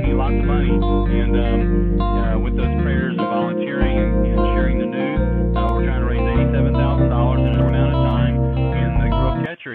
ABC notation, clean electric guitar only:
X:1
M:4/4
L:1/16
Q:"Swing 16ths" 1/4=76
K:Gphr
V:1 name="Clean electric guitar" clef=bass
z B, F,2 F F, z B, F,2 F F, z B, F,2 | F F, z C F,2 F F, z C F,2 F F, z C | =E,2 =E E, z C E,2 E E, z C E,2 E E, |]